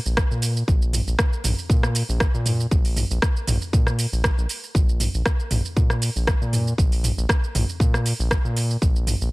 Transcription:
0.06 analog synth bass A#1, shaker
0.17 kick, cross-stick, shaker
0.31 analog synth bass A#2, shaker
0.42 open hi-hat, shaker
0.57 shaker
0.68 analog synth bass A#1, kick, shaker
0.82 shaker
0.93 mid tom, open hi-hat, shaker
1.07 analog synth bass A#1, shaker
1.19 kick, cross-stick, shaker
1.33 shaker
1.44 analog synth bass A#1, mid tom, open hi-hat, shaker
1.59 shaker
1.70 analog synth bass A#2, kick, shaker
1.83 cross-stick, shaker
1.95 open hi-hat, shaker
2.09 analog synth bass A#1, shaker
2.20 kick, cross-stick, shaker
2.34 analog synth bass A#2, shaker
2.46 mid tom, open hi-hat, shaker
2.60 shaker
2.71 analog synth bass A#1, kick, shaker
2.85 open hi-hat, shaker
2.96 mid tom, open hi-hat, shaker
3.11 analog synth bass A#1, shaker
3.22 kick, cross-stick, shaker
3.37 shaker
3.47 analog synth bass A#1, mid tom, open hi-hat, shaker
3.62 shaker
3.73 analog synth bass A#2, kick, shaker
3.87 cross-stick, shaker
3.99 open hi-hat, shaker
4.12 analog synth bass A#1, shaker
4.24 kick, cross-stick, shaker
4.38 analog synth bass A#1, shaker
4.49 open hi-hat, shaker
4.64 shaker
4.75 analog synth bass A#1, kick, shaker
4.89 shaker
5.00 mid tom, open hi-hat, shaker
5.14 analog synth bass A#1, shaker
5.26 kick, cross-stick, shaker
5.40 shaker
5.51 analog synth bass A#1, mid tom, open hi-hat, shaker
5.65 shaker
5.76 analog synth bass A#2, kick, shaker
5.90 cross-stick, shaker
6.02 open hi-hat, shaker
6.16 analog synth bass A#1, shaker
6.27 kick, cross-stick, shaker
6.41 analog synth bass A#2, shaker
6.53 mid tom, open hi-hat, shaker
6.67 shaker
6.78 analog synth bass A#1, kick, shaker
6.92 open hi-hat, shaker
7.04 mid tom, open hi-hat, shaker
7.18 analog synth bass A#1, shaker
7.29 kick, cross-stick, shaker
7.44 shaker
7.55 analog synth bass A#1, mid tom, open hi-hat, shaker
7.69 shaker
7.80 analog synth bass A#2, kick, shaker
7.94 cross-stick, shaker
8.06 open hi-hat, shaker
8.19 analog synth bass A#1, shaker
8.31 kick, cross-stick, shaker
8.45 analog synth bass A#2, shaker
8.56 open hi-hat, shaker
8.71 shaker
8.82 analog synth bass A#1, kick, shaker
8.96 shaker
9.07 mid tom, open hi-hat, shaker
9.21 analog synth bass A#1, shaker

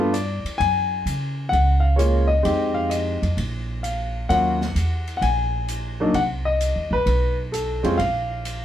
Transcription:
Already playing: upright bass G2, grand piano A3 B3
0.00 grand piano D4 F4
0.13 grand piano D5, hi-hat pedal, ride
0.44 muted upright bass stroke, ride
0.58 upright bass F#2, grand piano G#5, kick, ride
1.06 upright bass C#3, hi-hat pedal, ride
1.49 upright bass C#2, grand piano F#5, kick
1.53 ride
1.80 grand piano F5
1.96 grand piano G#3 A#3 C#4 F4 C#5, hi-hat pedal, ride
2.27 grand piano D#5
2.43 upright bass F2, grand piano G#3 C4 D#4 G4, kick, ride
2.74 grand piano F5
2.90 grand piano D#5, hi-hat pedal, ride
3.22 upright bass F2, ride
3.37 upright bass A#1, kick, ride
3.83 grand piano F5, hi-hat pedal, ride
4.29 upright bass D#2, grand piano F#3 A#3 C#4 F4 F#5, kick, ride
4.61 snare
4.75 upright bass E2, hi-hat pedal, ride
5.08 ride
5.17 grand piano F#5
5.21 upright bass A#1, grand piano G#5, kick, ride
5.68 hi-hat pedal, ride
6.00 grand piano F#3 A#3 D4 D#4
6.14 upright bass C2, grand piano F#5, kick, ride
6.45 grand piano D#5
6.61 hi-hat pedal, ride
6.76 upright bass D#2
6.91 upright bass A#1, grand piano B4
7.06 upright bass B1, kick, ride
7.52 grand piano A4, hi-hat pedal, ride
7.83 upright bass F2, grand piano G#3 C4 C#4 F4, ride
7.98 upright bass A#1, grand piano F5, kick, ride
8.45 hi-hat pedal, ride

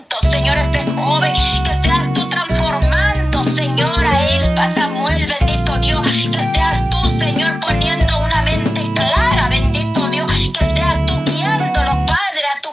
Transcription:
0.23 fingered electric bass C#2, tine electric piano C#3 F#3 B3 E4 G#4, overdriven electric guitar E4, grand piano E5, kick, hi-hat pedal, ride, muted conga
0.41 snare
0.55 fingered electric bass C#2, hi-hat pedal, ride
0.73 fingered electric bass C#3, snare, ride
0.87 snare, hi-hat pedal, ride, high conga
1.05 tine electric piano C#3 F#3 B3 E4 G#4
1.20 overdriven electric guitar F#4, grand piano F#5, hi-hat pedal, ride
1.37 muted fingered electric bass stroke, kick, ride
1.52 fingered electric bass C#2, hi-hat pedal, ride, muted conga
1.71 fingered electric bass C#2
1.84 tine electric piano C#3 F#3 B3 E4 A#4, fingered electric bass C#3, kick, hi-hat pedal, ride, muted conga, high conga
2.16 snare, hi-hat pedal, ride, high conga
2.49 fingered electric bass B1, tine electric piano C#3 F#3 B3 E4 G#4, overdriven electric guitar E4, grand piano E5, hi-hat pedal, ride, muted conga
2.68 muted fingered electric bass stroke
2.82 fingered electric bass C2, overdriven electric guitar D#4, grand piano D#5, kick, hi-hat pedal, ride, muted conga
3.00 snare
3.14 fingered electric bass C2, hi-hat pedal, ride
3.32 tine electric piano C3 F3 A#3 D#4 G4, fingered electric bass C3, snare, ride
3.46 snare, hi-hat pedal, ride, high conga
3.64 snare
3.78 overdriven electric guitar A#3, grand piano A#4, snare, hi-hat pedal, ride, low conga
3.96 tine electric piano C3 F3 A#3 D#4 A4, muted fingered electric bass stroke, kick, ride
4.11 fingered electric bass F2, overdriven electric guitar C#4, grand piano C#5, hi-hat pedal, ride, muted conga, high conga
4.29 fingered electric bass F2
4.42 fingered electric bass F3, overdriven electric guitar D#4, grand piano D#5, kick, hi-hat pedal, ride, muted conga
4.76 tine electric piano F3 A3 C#4 D#4 G#4, snare, hi-hat pedal, ride, high conga
5.09 fingered electric bass D#2, hi-hat pedal, ride, muted conga
5.28 muted fingered electric bass stroke
5.41 fingered electric bass A#1, tine electric piano D3 G3 C4 F4 A4, overdriven electric guitar F4, grand piano F5, kick, hi-hat pedal, ride, muted conga
5.73 fingered electric bass A#1, hi-hat pedal, ride
5.92 fingered electric bass A#2, snare, ride
6.06 snare, hi-hat pedal, ride, high conga
6.24 tine electric piano D3 G3 C4 F4 A4, snare
6.38 overdriven electric guitar G4, grand piano G5, hi-hat pedal, ride
6.56 muted fingered electric bass stroke, kick, ride
6.71 fingered electric bass A#1, hi-hat pedal, ride, muted conga
6.89 fingered electric bass A#1
7.03 fingered electric bass A#2, tine electric piano D3 G3 C4 F4 A4, kick, hi-hat pedal, ride, muted conga, high conga
7.36 snare, hi-hat pedal, ride, high conga
7.67 fingered electric bass A1, tine electric piano D3 G3 C4 F4 A4, overdriven electric guitar F4, grand piano F5, hi-hat pedal, ride, muted conga
7.88 muted fingered electric bass stroke
7.99 fingered electric bass A1, overdriven electric guitar E4, grand piano E5, kick, hi-hat pedal, ride, muted conga
8.19 snare
8.33 fingered electric bass A1, hi-hat pedal, ride
8.51 fingered electric bass A2, tine electric piano C#3 F#3 B3 E4 A4, snare, ride
8.65 snare, hi-hat pedal, ride, high conga
8.96 overdriven electric guitar E4, grand piano E5, snare, hi-hat pedal, ride, low conga
9.16 tine electric piano C#3 F#3 B3 E4 F#4, muted fingered electric bass stroke, kick, ride
9.31 fingered electric bass A1, hi-hat pedal, ride, muted conga, high conga
9.49 fingered electric bass A1
9.64 fingered electric bass A2, kick, hi-hat pedal, ride, muted conga
9.95 tine electric piano C#3 F#3 B3 E4 F#4, snare, hi-hat pedal, ride, high conga
10.29 fingered electric bass G1, hi-hat pedal, ride, muted conga
10.47 muted fingered electric bass stroke
10.61 fingered electric bass D2, tine electric piano C#3 F#3 B3 E4 A4, overdriven electric guitar E4, grand piano E5, kick, hi-hat pedal, ride, muted conga
10.80 snare
10.94 fingered electric bass D2, hi-hat pedal, ride
11.12 fingered electric bass D3, ride
11.27 snare, hi-hat pedal, ride, high conga
11.44 tine electric piano F#3 B3 C#4 E4 B4, snare
11.59 overdriven electric guitar F#4, grand piano F#5, hi-hat pedal, ride
11.77 muted fingered electric bass stroke, kick, ride
11.91 fingered electric bass D2, hi-hat pedal, ride, muted conga
12.09 fingered electric bass D2

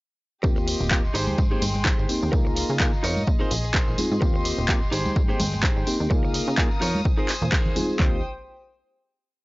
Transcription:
0.43 analog synth bass D#2, reed electric piano A#3 C4 F4 G4, violin section G4 D#5 C6, muted clean electric guitar stroke, kick, tambourine
0.56 muted clean electric guitar stroke, tambourine
0.67 muted clean electric guitar stroke, open hi-hat, tambourine
0.80 analog synth bass D#1, tambourine
0.91 reed electric piano A#3 C4 F4 G4, kick, clap, tambourine
1.05 tambourine
1.14 analog synth bass G#1, violin section G#3 G5, clean electric guitar D#4 G4 G#4 C5, open hi-hat, tambourine
1.27 analog synth bass D#2, tambourine, high conga
1.38 analog synth bass G#2, kick, tambourine
1.50 reed electric piano A#3 C4 D#4 G4, clean electric guitar D#4 G4 G#4 C5, tambourine
1.62 analog synth bass G#1, open hi-hat, tambourine, high conga
1.74 muted clean electric guitar stroke, tambourine, high conga
1.85 clean electric guitar D#4 G4 G#4 C5, kick, clap, tambourine
1.99 analog synth bass G#1, tambourine
2.09 reed electric piano A#3 C4 D#4 G4, open hi-hat, tambourine
2.22 analog synth bass D#2, tambourine
2.32 analog synth bass C#2, reed electric piano A#3 D#4 F4 G#4, violin section F4 D#5 A#5, muted clean electric guitar stroke, kick, tambourine
2.45 muted clean electric guitar stroke, tambourine
2.56 muted clean electric guitar stroke, open hi-hat, tambourine
2.69 analog synth bass C#3, tambourine
2.80 reed electric piano A#3 D#4 F4 G#4, kick, clap, tambourine
2.93 tambourine
3.03 analog synth bass F2, clean electric guitar D#4 F4 A#4 C#5, open hi-hat, tambourine
3.16 analog synth bass G#2, tambourine, high conga
3.27 analog synth bass A#2, violin section G#4 C6, kick, tambourine
3.39 reed electric piano C4 D#4 F4 G#4, clean electric guitar D#4 G#4 A#4 C5, tambourine
3.51 analog synth bass A#1, open hi-hat, tambourine
3.63 muted clean electric guitar stroke, tambourine
3.74 clean electric guitar D#4 G#4 A#4 C5, kick, clap, tambourine
3.88 analog synth bass A#1, tambourine
3.98 reed electric piano C4 D#4 F4 G#4, open hi-hat, tambourine, high conga
4.11 analog synth bass G#2, tambourine
4.21 analog synth bass D#2, reed electric piano A#3 C4 F4 G4, violin section G4 D#5, muted clean electric guitar stroke, kick, tambourine
4.34 muted clean electric guitar stroke, tambourine
4.44 muted clean electric guitar stroke, open hi-hat, tambourine
4.58 analog synth bass D#1, tambourine
4.69 reed electric piano A#3 C4 F4 G4, kick, clap, tambourine
4.82 tambourine
4.92 analog synth bass G#1, violin section G#3 G5, clean electric guitar D#4 G4 G#4 C5, open hi-hat, tambourine
5.05 analog synth bass D#2, tambourine, high conga
5.16 analog synth bass G#2, kick, tambourine
5.28 reed electric piano A#3 C4 D#4 G4, clean electric guitar D#4 G4 G#4 C5, tambourine
5.40 analog synth bass G#1, open hi-hat, tambourine, high conga
5.52 muted clean electric guitar stroke, tambourine, high conga
5.63 clean electric guitar D#4 G4 G#4 C5, kick, clap
5.76 analog synth bass G#1, tambourine
5.87 reed electric piano A#3 C4 D#4 G4, open hi-hat, tambourine
6.00 analog synth bass D#2, tambourine
6.10 analog synth bass C#2, reed electric piano A#3 D#4 F4 G#4, violin section A#4 F5 D#6, muted clean electric guitar stroke, kick, tambourine
6.23 muted clean electric guitar stroke, tambourine
6.34 muted clean electric guitar stroke, open hi-hat, tambourine
6.47 analog synth bass C#3, tambourine
6.57 reed electric piano A#3 D#4 F4 G#4, kick, clap, tambourine
6.71 tambourine
6.81 analog synth bass F2, clean electric guitar D#4 F4 A#4 C#5, open hi-hat, tambourine
6.95 analog synth bass G#2, tambourine, high conga
7.05 violin section C5 G#5, kick, tambourine
7.17 reed electric piano C4 D#4 F4 G#4, clean electric guitar D#4 G#4 A#4 C5, tambourine
7.29 clap, open hi-hat, tambourine
7.41 analog synth bass A#2, muted clean electric guitar stroke, tambourine, low conga
7.52 clean electric guitar D#4 G#4 A#4 C5, kick, clap, tambourine
7.65 tambourine, low conga
7.75 reed electric piano C4 D#4 F4 G#4, open hi-hat, tambourine, high conga
7.89 tambourine
7.99 analog synth bass D#2, reed electric piano A#3 C4 F4 G4, clean electric guitar D#4 G4 C5, violin section C5 G5 D#6, kick, clap, floor tom

